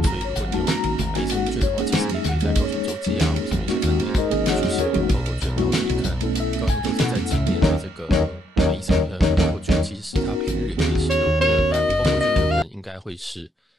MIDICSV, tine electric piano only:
0, 0, Header, 1, 2, 480
1, 0, Start_track
1, 0, Key_signature, 5, "minor"
1, 0, Tempo, 631579
1, 43, Time_signature, 4, 2, 24, 8
1, 9592, End_track
2, 0, Start_track
2, 0, Title_t, "Tine electric piano"
2, 0, Program_c, 0, 4
2, 52, Note_on_c, 0, 82, 104
2, 171, Note_off_c, 0, 82, 0
2, 188, Note_on_c, 0, 73, 58
2, 273, Note_on_c, 0, 78, 81
2, 289, Note_off_c, 0, 73, 0
2, 390, Note_on_c, 0, 56, 68
2, 394, Note_on_c, 0, 58, 71
2, 399, Note_on_c, 0, 61, 66
2, 399, Note_on_c, 0, 63, 65
2, 402, Note_off_c, 0, 78, 0
2, 403, Note_on_c, 0, 66, 71
2, 411, Note_on_c, 0, 81, 79
2, 514, Note_on_c, 0, 82, 108
2, 520, Note_off_c, 0, 81, 0
2, 752, Note_off_c, 0, 56, 0
2, 754, Note_off_c, 0, 58, 0
2, 756, Note_off_c, 0, 61, 0
2, 756, Note_off_c, 0, 63, 0
2, 758, Note_off_c, 0, 66, 0
2, 860, Note_off_c, 0, 82, 0
2, 873, Note_on_c, 0, 56, 73
2, 876, Note_on_c, 0, 80, 82
2, 877, Note_on_c, 0, 58, 71
2, 882, Note_on_c, 0, 63, 68
2, 883, Note_on_c, 0, 61, 72
2, 888, Note_on_c, 0, 66, 79
2, 992, Note_off_c, 0, 80, 0
2, 1001, Note_on_c, 0, 78, 79
2, 1125, Note_off_c, 0, 78, 0
2, 1127, Note_on_c, 0, 69, 55
2, 1233, Note_off_c, 0, 56, 0
2, 1235, Note_off_c, 0, 58, 0
2, 1237, Note_off_c, 0, 63, 0
2, 1237, Note_on_c, 0, 73, 81
2, 1238, Note_off_c, 0, 61, 0
2, 1238, Note_off_c, 0, 69, 0
2, 1240, Note_off_c, 0, 66, 0
2, 1352, Note_on_c, 0, 56, 81
2, 1357, Note_on_c, 0, 58, 71
2, 1361, Note_on_c, 0, 61, 69
2, 1363, Note_off_c, 0, 73, 0
2, 1366, Note_on_c, 0, 63, 72
2, 1371, Note_on_c, 0, 68, 81
2, 1371, Note_on_c, 0, 78, 73
2, 1479, Note_off_c, 0, 78, 0
2, 1484, Note_on_c, 0, 80, 92
2, 1606, Note_off_c, 0, 80, 0
2, 1630, Note_on_c, 0, 76, 80
2, 1712, Note_off_c, 0, 56, 0
2, 1715, Note_off_c, 0, 58, 0
2, 1717, Note_off_c, 0, 61, 0
2, 1719, Note_off_c, 0, 63, 0
2, 1722, Note_off_c, 0, 68, 0
2, 1729, Note_off_c, 0, 76, 0
2, 1739, Note_on_c, 0, 78, 96
2, 1839, Note_on_c, 0, 56, 78
2, 1844, Note_on_c, 0, 61, 69
2, 1845, Note_on_c, 0, 58, 63
2, 1850, Note_on_c, 0, 68, 84
2, 1851, Note_on_c, 0, 63, 70
2, 1854, Note_off_c, 0, 78, 0
2, 1865, Note_on_c, 0, 75, 78
2, 1966, Note_off_c, 0, 75, 0
2, 1990, Note_on_c, 0, 73, 73
2, 2195, Note_off_c, 0, 56, 0
2, 2198, Note_off_c, 0, 58, 0
2, 2198, Note_off_c, 0, 61, 0
2, 2201, Note_off_c, 0, 63, 0
2, 2201, Note_off_c, 0, 68, 0
2, 2326, Note_on_c, 0, 56, 74
2, 2331, Note_on_c, 0, 58, 62
2, 2331, Note_on_c, 0, 61, 67
2, 2336, Note_on_c, 0, 63, 64
2, 2344, Note_on_c, 0, 68, 75
2, 2665, Note_off_c, 0, 73, 0
2, 2679, Note_off_c, 0, 56, 0
2, 2681, Note_off_c, 0, 58, 0
2, 2681, Note_off_c, 0, 61, 0
2, 2684, Note_off_c, 0, 63, 0
2, 2688, Note_off_c, 0, 68, 0
2, 2796, Note_on_c, 0, 56, 88
2, 2800, Note_on_c, 0, 58, 85
2, 2800, Note_on_c, 0, 61, 83
2, 2805, Note_on_c, 0, 63, 78
2, 2806, Note_on_c, 0, 66, 99
2, 3154, Note_off_c, 0, 56, 0
2, 3156, Note_off_c, 0, 58, 0
2, 3156, Note_off_c, 0, 61, 0
2, 3158, Note_off_c, 0, 63, 0
2, 3159, Note_off_c, 0, 66, 0
2, 3175, Note_on_c, 0, 70, 70
2, 3177, Note_on_c, 0, 68, 67
2, 3178, Note_on_c, 0, 75, 90
2, 3179, Note_on_c, 0, 63, 67
2, 3265, Note_off_c, 0, 63, 0
2, 3266, Note_on_c, 0, 56, 82
2, 3268, Note_on_c, 0, 58, 70
2, 3270, Note_off_c, 0, 68, 0
2, 3274, Note_on_c, 0, 61, 70
2, 3274, Note_on_c, 0, 63, 69
2, 3279, Note_on_c, 0, 68, 91
2, 3401, Note_off_c, 0, 70, 0
2, 3402, Note_off_c, 0, 75, 0
2, 3412, Note_on_c, 0, 78, 82
2, 3419, Note_on_c, 0, 73, 66
2, 3419, Note_on_c, 0, 75, 72
2, 3425, Note_on_c, 0, 66, 66
2, 3628, Note_off_c, 0, 56, 0
2, 3629, Note_off_c, 0, 58, 0
2, 3633, Note_off_c, 0, 61, 0
2, 3633, Note_off_c, 0, 63, 0
2, 3635, Note_off_c, 0, 68, 0
2, 3638, Note_off_c, 0, 73, 0
2, 3639, Note_off_c, 0, 78, 0
2, 3643, Note_off_c, 0, 75, 0
2, 3643, Note_on_c, 0, 61, 73
2, 3646, Note_off_c, 0, 66, 0
2, 3646, Note_on_c, 0, 70, 77
2, 3647, Note_on_c, 0, 73, 88
2, 3648, Note_on_c, 0, 68, 72
2, 3738, Note_off_c, 0, 61, 0
2, 3744, Note_on_c, 0, 56, 78
2, 3744, Note_on_c, 0, 58, 70
2, 3747, Note_on_c, 0, 61, 75
2, 3753, Note_on_c, 0, 63, 77
2, 3754, Note_on_c, 0, 66, 87
2, 3788, Note_off_c, 0, 70, 0
2, 3789, Note_off_c, 0, 68, 0
2, 3789, Note_off_c, 0, 73, 0
2, 3868, Note_off_c, 0, 56, 0
2, 3868, Note_off_c, 0, 58, 0
2, 3870, Note_off_c, 0, 61, 0
2, 3873, Note_off_c, 0, 63, 0
2, 3873, Note_off_c, 0, 66, 0
2, 4225, Note_on_c, 0, 57, 80
2, 4228, Note_on_c, 0, 59, 89
2, 4228, Note_on_c, 0, 61, 81
2, 4234, Note_on_c, 0, 64, 77
2, 4240, Note_on_c, 0, 66, 99
2, 4588, Note_off_c, 0, 57, 0
2, 4589, Note_off_c, 0, 59, 0
2, 4589, Note_off_c, 0, 61, 0
2, 4592, Note_off_c, 0, 64, 0
2, 4595, Note_off_c, 0, 66, 0
2, 4721, Note_on_c, 0, 57, 78
2, 4721, Note_on_c, 0, 59, 71
2, 4729, Note_on_c, 0, 64, 72
2, 4730, Note_on_c, 0, 61, 68
2, 4736, Note_on_c, 0, 69, 85
2, 4864, Note_on_c, 0, 76, 86
2, 5075, Note_off_c, 0, 57, 0
2, 5075, Note_off_c, 0, 59, 0
2, 5079, Note_off_c, 0, 64, 0
2, 5080, Note_off_c, 0, 61, 0
2, 5083, Note_off_c, 0, 69, 0
2, 5085, Note_off_c, 0, 76, 0
2, 5090, Note_on_c, 0, 80, 106
2, 5194, Note_on_c, 0, 57, 78
2, 5197, Note_on_c, 0, 59, 77
2, 5205, Note_on_c, 0, 61, 78
2, 5205, Note_on_c, 0, 64, 70
2, 5209, Note_on_c, 0, 69, 88
2, 5317, Note_off_c, 0, 80, 0
2, 5344, Note_on_c, 0, 78, 75
2, 5552, Note_off_c, 0, 57, 0
2, 5553, Note_off_c, 0, 59, 0
2, 5557, Note_off_c, 0, 61, 0
2, 5557, Note_off_c, 0, 64, 0
2, 5559, Note_off_c, 0, 69, 0
2, 5565, Note_off_c, 0, 78, 0
2, 5565, Note_on_c, 0, 76, 89
2, 5663, Note_on_c, 0, 57, 74
2, 5669, Note_on_c, 0, 59, 74
2, 5675, Note_on_c, 0, 61, 67
2, 5675, Note_on_c, 0, 64, 70
2, 5678, Note_on_c, 0, 69, 78
2, 5776, Note_off_c, 0, 61, 0
2, 5785, Note_off_c, 0, 76, 0
2, 5785, Note_on_c, 0, 61, 97
2, 5786, Note_on_c, 0, 58, 94
2, 5787, Note_off_c, 0, 57, 0
2, 5788, Note_on_c, 0, 63, 102
2, 5790, Note_off_c, 0, 59, 0
2, 5792, Note_on_c, 0, 75, 97
2, 5793, Note_off_c, 0, 64, 0
2, 5793, Note_on_c, 0, 70, 102
2, 5795, Note_off_c, 0, 69, 0
2, 5797, Note_on_c, 0, 73, 99
2, 5872, Note_off_c, 0, 61, 0
2, 5873, Note_off_c, 0, 58, 0
2, 5874, Note_off_c, 0, 63, 0
2, 5877, Note_off_c, 0, 70, 0
2, 5877, Note_off_c, 0, 75, 0
2, 5879, Note_off_c, 0, 73, 0
2, 6145, Note_on_c, 0, 61, 80
2, 6147, Note_on_c, 0, 63, 94
2, 6148, Note_on_c, 0, 58, 93
2, 6167, Note_on_c, 0, 73, 109
2, 6176, Note_on_c, 0, 70, 96
2, 6178, Note_on_c, 0, 75, 104
2, 6226, Note_off_c, 0, 61, 0
2, 6227, Note_off_c, 0, 63, 0
2, 6228, Note_off_c, 0, 58, 0
2, 6239, Note_off_c, 0, 73, 0
2, 6244, Note_off_c, 0, 70, 0
2, 6246, Note_off_c, 0, 75, 0
2, 6509, Note_on_c, 0, 58, 98
2, 6512, Note_on_c, 0, 63, 106
2, 6513, Note_on_c, 0, 61, 100
2, 6525, Note_on_c, 0, 75, 96
2, 6533, Note_on_c, 0, 70, 98
2, 6533, Note_on_c, 0, 73, 103
2, 6595, Note_off_c, 0, 58, 0
2, 6597, Note_off_c, 0, 61, 0
2, 6597, Note_off_c, 0, 63, 0
2, 6604, Note_off_c, 0, 75, 0
2, 6609, Note_off_c, 0, 70, 0
2, 6609, Note_off_c, 0, 73, 0
2, 6750, Note_on_c, 0, 58, 98
2, 6750, Note_on_c, 0, 61, 102
2, 6751, Note_on_c, 0, 63, 91
2, 6767, Note_on_c, 0, 73, 94
2, 6770, Note_on_c, 0, 70, 102
2, 6772, Note_on_c, 0, 75, 96
2, 6835, Note_off_c, 0, 58, 0
2, 6835, Note_off_c, 0, 61, 0
2, 6836, Note_off_c, 0, 63, 0
2, 6845, Note_off_c, 0, 73, 0
2, 6847, Note_off_c, 0, 70, 0
2, 6848, Note_off_c, 0, 75, 0
2, 6992, Note_on_c, 0, 63, 99
2, 6995, Note_on_c, 0, 61, 100
2, 6997, Note_on_c, 0, 58, 102
2, 7005, Note_on_c, 0, 70, 88
2, 7005, Note_on_c, 0, 75, 97
2, 7007, Note_on_c, 0, 73, 99
2, 7077, Note_off_c, 0, 63, 0
2, 7078, Note_off_c, 0, 61, 0
2, 7079, Note_off_c, 0, 58, 0
2, 7084, Note_off_c, 0, 70, 0
2, 7084, Note_off_c, 0, 75, 0
2, 7085, Note_off_c, 0, 73, 0
2, 7125, Note_on_c, 0, 58, 96
2, 7125, Note_on_c, 0, 70, 99
2, 7126, Note_on_c, 0, 63, 97
2, 7129, Note_on_c, 0, 75, 97
2, 7130, Note_on_c, 0, 61, 98
2, 7130, Note_on_c, 0, 73, 90
2, 7198, Note_off_c, 0, 58, 0
2, 7198, Note_off_c, 0, 63, 0
2, 7198, Note_off_c, 0, 70, 0
2, 7200, Note_off_c, 0, 75, 0
2, 7201, Note_off_c, 0, 61, 0
2, 7201, Note_off_c, 0, 73, 0
2, 7355, Note_on_c, 0, 63, 92
2, 7359, Note_on_c, 0, 61, 87
2, 7360, Note_on_c, 0, 58, 95
2, 7365, Note_on_c, 0, 75, 103
2, 7368, Note_on_c, 0, 70, 91
2, 7374, Note_on_c, 0, 73, 98
2, 7432, Note_off_c, 0, 63, 0
2, 7434, Note_off_c, 0, 58, 0
2, 7434, Note_off_c, 0, 61, 0
2, 7438, Note_off_c, 0, 75, 0
2, 7440, Note_off_c, 0, 70, 0
2, 7443, Note_off_c, 0, 73, 0
2, 7699, Note_on_c, 0, 59, 81
2, 7707, Note_on_c, 0, 61, 79
2, 7707, Note_on_c, 0, 63, 73
2, 7714, Note_on_c, 0, 66, 72
2, 7720, Note_on_c, 0, 70, 91
2, 8076, Note_off_c, 0, 59, 0
2, 8080, Note_off_c, 0, 61, 0
2, 8080, Note_off_c, 0, 63, 0
2, 8084, Note_off_c, 0, 66, 0
2, 8087, Note_off_c, 0, 70, 0
2, 8182, Note_on_c, 0, 59, 84
2, 8189, Note_on_c, 0, 61, 70
2, 8189, Note_on_c, 0, 63, 69
2, 8193, Note_on_c, 0, 66, 72
2, 8194, Note_on_c, 0, 68, 92
2, 8558, Note_off_c, 0, 59, 0
2, 8561, Note_off_c, 0, 61, 0
2, 8562, Note_off_c, 0, 63, 0
2, 8564, Note_off_c, 0, 66, 0
2, 8564, Note_off_c, 0, 68, 0
2, 8662, Note_on_c, 0, 59, 73
2, 8667, Note_on_c, 0, 61, 67
2, 8676, Note_on_c, 0, 66, 69
2, 8677, Note_on_c, 0, 63, 66
2, 8681, Note_on_c, 0, 70, 81
2, 9038, Note_off_c, 0, 59, 0
2, 9041, Note_off_c, 0, 61, 0
2, 9045, Note_off_c, 0, 66, 0
2, 9046, Note_off_c, 0, 63, 0
2, 9048, Note_off_c, 0, 70, 0
2, 9153, Note_on_c, 0, 59, 73
2, 9154, Note_on_c, 0, 63, 63
2, 9155, Note_on_c, 0, 61, 62
2, 9160, Note_on_c, 0, 66, 65
2, 9164, Note_on_c, 0, 70, 83
2, 9377, Note_off_c, 0, 61, 0
2, 9381, Note_off_c, 0, 66, 0
2, 9383, Note_on_c, 0, 56, 64
2, 9386, Note_off_c, 0, 70, 0
2, 9387, Note_on_c, 0, 61, 60
2, 9389, Note_on_c, 0, 65, 62
2, 9390, Note_on_c, 0, 66, 61
2, 9396, Note_on_c, 0, 70, 69
2, 9398, Note_off_c, 0, 59, 0
2, 9398, Note_off_c, 0, 63, 0
2, 9592, Note_off_c, 0, 56, 0
2, 9592, Note_off_c, 0, 61, 0
2, 9592, Note_off_c, 0, 65, 0
2, 9592, Note_off_c, 0, 66, 0
2, 9592, Note_off_c, 0, 70, 0
2, 9592, End_track
0, 0, End_of_file